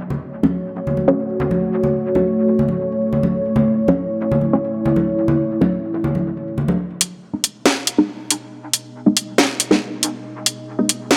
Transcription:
0.00 6.76 A3 medium
0.00 3.31 F#4 medium
0.00 6.76 C#5 medium
0.10 low conga medium
0.43 0.55 F#3 medium
0.43 0.55 A3 medium
0.43 0.55 C#4 medium
0.43 high conga medium
0.87 low conga medium
0.97 high conga medium
1.08 1.20 F#3 medium
1.08 1.20 A3 medium
1.08 1.20 C#4 loud
1.40 low conga medium
1.51 high conga medium
1.84 low conga medium
2.15 2.28 F#3 medium
2.15 2.28 A3 medium
2.15 2.28 C#4 medium
2.15 high conga medium
2.59 low conga medium
2.68 high conga medium
3.13 low conga medium
3.23 high conga medium
3.34 6.76 E4 medium
3.56 low conga medium
3.88 4.00 F#3 medium
3.88 4.00 A3 medium
3.88 4.00 C#4 medium
3.88 high conga medium
4.32 low conga medium
4.41 high conga medium
4.53 4.65 F#3 medium
4.53 4.65 A3 medium
4.53 4.65 C#4 loud
4.85 low conga medium
4.96 high conga medium
5.28 low conga medium
5.61 5.73 F#3 medium
5.61 5.73 A3 medium
5.61 5.73 C#4 medium
5.61 high conga medium
6.04 low conga medium
6.15 high conga medium
6.58 low conga medium
6.68 high conga medium
6.79 11.16 B3 medium
6.79 11.16 G#4 medium
6.79 11.16 D#5 medium
7.01 closed hi-hat medium
7.33 7.45 G#3 medium
7.33 7.45 B3 medium
7.33 7.45 D#4 medium
7.44 closed hi-hat medium
7.66 snare loud
7.87 closed hi-hat medium
7.98 8.10 G#3 loud
7.98 8.10 B3 medium
7.98 8.10 D#4 loud
8.30 closed hi-hat medium
8.73 closed hi-hat medium
9.06 9.18 G#3 medium
9.06 9.18 B3 medium
9.06 9.18 D#4 medium
9.17 closed hi-hat medium
9.38 snare loud
9.60 closed hi-hat medium
9.71 9.83 G#3 loud
9.71 9.83 B3 medium
9.71 9.83 D#4 loud
9.71 snare soft
10.03 closed hi-hat medium
10.46 closed hi-hat medium
10.79 10.91 G#3 medium
10.79 10.91 B3 medium
10.79 10.91 D#4 medium
10.89 closed hi-hat medium
11.11 snare loud

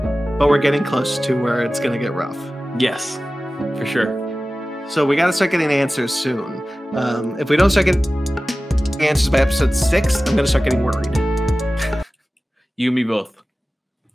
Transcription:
0.00 0.48 A3 medium
0.00 0.44 C#4 medium
0.00 0.47 F#4 medium
0.00 0.45 A4 medium
0.00 0.48 A4 soft
0.04 0.47 A1 loud
0.04 0.24 C#5 medium
0.04 0.49 C#5 soft
0.04 0.49 E5 medium
0.26 0.47 A4 medium
0.46 3.54 C#3 medium
0.46 4.01 C#3 medium
0.46 3.55 G#3 medium
0.46 4.00 C#4 medium
0.46 7.56 E4 medium
0.46 3.56 E4 medium
0.46 2.25 G#4 medium
0.46 0.90 G#4 loud
0.51 3.57 C#5 medium
0.93 1.13 C5 medium
1.15 1.47 C#5 medium
1.48 1.69 D#5 medium
1.71 1.80 C#5 medium
1.81 2.23 C#5 medium
2.26 4.02 F#4 medium
3.58 4.03 C#3 medium
3.58 4.04 G#3 soft
3.58 4.04 E4 medium
3.58 4.03 C#5 medium
4.02 6.88 A3 medium
4.02 12.03 C#4 medium
4.02 6.89 A4 medium
4.02 7.56 A4 medium
4.02 6.89 C#5 medium
4.06 6.90 E5 medium
6.92 7.59 A3 soft
6.92 7.59 A4 soft
6.92 7.60 C#5 medium
6.92 7.60 E5 medium
7.57 7.92 C#2 loud
7.57 10.66 C#3 medium
7.57 11.12 C#3 medium
7.57 10.66 G#3 medium
7.57 12.03 E4 medium
7.57 10.67 E4 medium
7.57 9.36 G#4 medium
7.57 kick loud
7.57 closed hi-hat medium
7.62 10.68 C#4 medium
7.82 closed hi-hat soft
7.93 8.36 C#2 loud
7.93 kick medium
7.93 closed hi-hat medium
8.04 closed hi-hat medium
8.26 closed hi-hat medium
8.37 cross-stick medium
8.49 snare loud
8.49 closed hi-hat medium
8.71 8.92 C#2 loud
8.71 kick loud
8.71 closed hi-hat soft
8.78 closed hi-hat medium
8.86 closed hi-hat medium
8.93 closed hi-hat medium
9.15 9.36 C#2 loud
9.15 kick loud
9.15 closed hi-hat medium
9.37 9.59 C#2 loud
9.37 11.13 F#4 medium
9.37 9.79 C#5 loud
9.37 kick loud
9.37 closed hi-hat medium
9.60 9.81 C#2 loud
9.60 kick loud
9.60 closed hi-hat medium
9.82 10.03 C#2 loud
9.82 10.03 E5 medium
9.82 kick loud
9.82 closed hi-hat medium
10.04 10.47 C#2 loud
10.04 10.35 C5 medium
10.04 kick loud
10.04 closed hi-hat medium
10.15 cross-stick medium
10.26 snare loud
10.26 closed hi-hat medium
10.37 10.58 C#5 medium
10.48 10.70 C#2 loud
10.48 kick loud
10.48 closed hi-hat medium
10.60 10.70 D#5 medium
10.70 11.13 C#2 loud
10.70 11.15 C#3 medium
10.70 11.15 G#3 soft
10.70 11.15 E4 medium
10.70 11.16 C#5 medium
10.70 11.12 E5 medium
10.70 closed hi-hat medium
10.93 closed hi-hat medium
11.04 closed hi-hat soft
11.13 11.47 A1 loud
11.13 12.03 A3 medium
11.13 12.03 C#4 medium
11.13 12.03 A4 medium
11.13 11.57 A4 loud
11.13 kick loud
11.13 closed hi-hat medium
11.17 12.03 E4 medium
11.37 closed hi-hat soft
11.48 12.03 A1 loud
11.48 kick medium
11.48 closed hi-hat medium
11.59 11.80 C#5 medium
11.59 closed hi-hat medium
11.82 12.03 D#5 medium
11.82 closed hi-hat medium
11.93 cross-stick medium

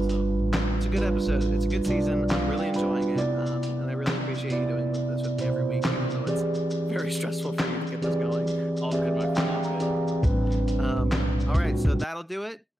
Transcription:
0.00 0.38 G1 medium
0.00 0.82 G3 loud
0.00 0.82 D4 loud
0.00 0.83 F4 medium
0.00 0.83 B4 loud
0.09 closed hi-hat medium
0.09 shaker soft
0.38 1.15 A1 medium
0.53 snare loud
0.53 clap medium
0.53 shaker medium
0.81 shaker soft
0.96 1.75 G3 medium
0.96 1.75 D4 medium
0.96 1.76 F4 medium
0.96 1.76 B4 medium
0.96 closed hi-hat medium
0.96 shaker soft
1.26 1.78 A1 medium
1.41 shaker medium
1.70 shaker soft
1.85 2.49 B1 loud
1.85 2.64 G3 medium
1.85 2.65 D4 medium
1.85 closed hi-hat medium
1.85 shaker soft
1.89 2.65 F4 medium
1.89 2.66 D5 medium
2.29 2.56 F5 medium
2.29 snare loud
2.29 clap loud
2.29 shaker medium
2.57 2.73 G5 medium
2.57 shaker soft
2.74 3.13 G3 medium
2.74 3.14 D4 medium
2.74 3.14 F4 medium
2.74 3.15 B4 medium
2.74 3.16 B5 medium
2.74 closed hi-hat medium
2.74 shaker soft
3.02 shaker soft
3.15 4.34 C3 loud
3.15 4.34 B3 medium
3.15 4.35 E4 medium
3.15 4.35 D5 loud
3.15 shaker medium
3.46 shaker soft
3.63 closed hi-hat medium
3.63 shaker soft
4.06 snare loud
4.06 clap medium
4.06 shaker medium
4.34 shaker soft
4.50 5.28 C3 medium
4.50 5.29 B3 medium
4.50 5.29 E4 medium
4.50 5.30 D5 loud
4.50 closed hi-hat medium
4.50 shaker soft
4.94 shaker medium
5.24 shaker soft
5.38 6.27 B2 medium
5.38 6.27 C3 medium
5.38 6.27 E4 medium
5.38 6.28 C5 medium
5.38 closed hi-hat medium
5.38 shaker medium
5.82 snare loud
5.82 clap loud
5.82 shaker medium
6.10 shaker soft
6.27 7.80 E3 medium
6.27 7.80 C4 medium
6.27 7.81 G4 medium
6.27 7.81 G#4 medium
6.27 7.81 D5 loud
6.27 closed hi-hat medium
6.27 shaker soft
6.54 shaker soft
6.70 shaker medium
6.99 shaker soft
7.15 closed hi-hat medium
7.15 shaker soft
7.42 shaker soft
7.59 snare loud
7.59 clap medium
7.59 shaker medium
7.87 shaker soft
8.02 8.81 E3 medium
8.02 8.81 C4 medium
8.02 8.81 G4 medium
8.02 8.82 G#4 medium
8.02 8.82 D5 medium
8.02 closed hi-hat medium
8.02 shaker soft
8.32 shaker soft
8.47 shaker medium
8.77 shaker soft
8.91 9.69 E3 medium
8.91 9.70 C4 medium
8.91 9.70 G4 medium
8.91 9.71 G#4 medium
8.91 9.71 D5 medium
8.91 9.18 E5 medium
8.91 closed hi-hat medium
8.91 shaker soft
9.20 9.36 F5 medium
9.20 shaker soft
9.35 9.62 G5 medium
9.35 snare loud
9.35 clap medium
9.35 shaker medium
9.63 10.20 A#5 medium
9.63 shaker soft
9.80 10.19 E3 medium
9.80 10.19 C4 medium
9.80 10.20 G4 medium
9.80 10.20 G#4 medium
9.80 10.20 D5 medium
9.80 closed hi-hat medium
9.80 shaker soft
10.08 shaker soft
10.22 10.87 A1 loud
10.22 11.40 A2 loud
10.22 11.41 G3 medium
10.22 11.41 C4 medium
10.22 11.41 D4 medium
10.22 11.42 B4 loud
10.22 kick loud
10.22 shaker medium
10.52 shaker soft
10.68 closed hi-hat medium
10.68 shaker soft
10.97 11.74 B1 loud
11.11 snare loud
11.11 clap medium
11.11 shaker medium
11.40 shaker soft
11.54 12.04 A2 medium
11.54 12.04 G3 medium
11.54 12.04 C4 medium
11.54 12.04 D4 medium
11.54 11.65 F4 medium
11.54 kick medium
11.54 closed hi-hat medium
11.54 shaker soft
11.64 12.04 F#4 loud
11.85 12.04 B1 medium
11.85 kick medium
12.00 shaker medium

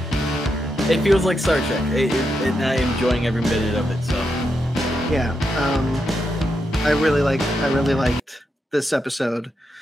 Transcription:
0.11 0.35 D2 medium
0.11 0.43 D3 medium
0.11 0.43 A3 medium
0.11 0.44 D4 loud
0.11 kick loud
0.11 open hi-hat medium
0.45 0.68 D2 medium
0.45 0.75 D3 medium
0.45 0.75 A3 medium
0.45 kick medium
0.78 1.23 D2 medium
0.78 1.08 D3 medium
0.78 1.08 A3 medium
0.78 snare loud
0.78 open hi-hat soft
1.11 1.41 D3 medium
1.11 1.41 A3 medium
1.11 kick medium
1.44 1.68 D2 medium
1.44 1.75 D3 medium
1.44 1.76 A3 loud
1.44 1.76 D4 medium
1.44 kick loud
1.44 open hi-hat medium
1.77 2.01 D2 medium
1.77 2.07 D3 medium
1.77 2.08 A3 medium
2.10 2.34 D2 medium
2.10 2.41 D3 medium
2.10 2.42 A3 medium
2.10 2.42 D4 medium
2.10 snare loud
2.10 open hi-hat medium
2.43 2.67 F#2 medium
2.43 2.73 D3 medium
2.43 2.73 A3 medium
2.76 3.00 E1 loud
2.76 3.07 E2 medium
2.76 3.08 B2 loud
2.76 3.08 E3 loud
2.76 kick loud
2.76 open hi-hat soft
3.09 3.33 E1 medium
3.09 3.39 E2 medium
3.09 3.39 B2 medium
3.09 kick medium
3.42 3.88 E1 medium
3.42 3.72 E2 medium
3.42 3.73 B2 medium
3.42 snare loud
3.42 open hi-hat medium
3.75 4.06 E2 medium
3.75 4.06 B2 medium
4.08 4.33 E1 medium
4.08 4.40 E2 medium
4.08 4.40 B2 loud
4.08 4.41 E3 loud
4.08 kick loud
4.08 open hi-hat medium
4.42 4.65 E1 medium
4.42 4.72 E2 medium
4.42 4.72 B2 medium
4.75 4.98 E1 medium
4.75 5.06 E2 medium
4.75 5.07 B2 medium
4.75 5.07 E3 loud
4.75 snare loud
4.75 open hi-hat medium
5.08 5.31 E1 medium
5.08 5.38 E2 medium
5.08 5.38 B2 medium
5.40 5.64 A1 medium
5.40 5.72 A2 medium
5.40 5.73 E3 loud
5.40 5.73 A3 medium
5.40 kick loud
5.40 open hi-hat medium
5.74 5.98 A1 medium
5.74 6.04 A2 medium
5.74 6.05 E3 medium
5.74 kick medium
5.93 snare soft
6.06 6.53 A1 medium
6.06 6.37 A2 medium
6.06 6.37 E3 medium
6.06 snare loud
6.06 open hi-hat medium
6.41 6.71 A2 medium
6.41 6.71 E3 medium
6.41 kick medium
6.73 6.97 A1 medium
6.73 7.05 A2 medium
6.73 7.05 E3 medium
6.73 7.05 A3 loud
6.73 kick loud
6.73 open hi-hat medium
7.07 7.30 A1 medium
7.07 7.37 A2 medium
7.07 7.37 E3 medium
7.39 7.63 A1 medium
7.39 7.71 A2 medium
7.39 7.71 E3 medium
7.39 7.71 A3 medium
7.39 snare loud
7.39 open hi-hat soft
7.72 7.96 D2 medium
7.72 8.02 A2 medium
7.72 8.02 E3 medium
8.05 8.20 E1 medium
8.05 8.20 E2 medium
8.05 8.20 B2 medium
8.05 8.20 E3 medium
8.05 kick loud
8.05 open hi-hat medium

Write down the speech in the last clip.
it feels like Star Trek. It, it- and I am enjoying every minute of it. So yeah um i really like i really liked this episode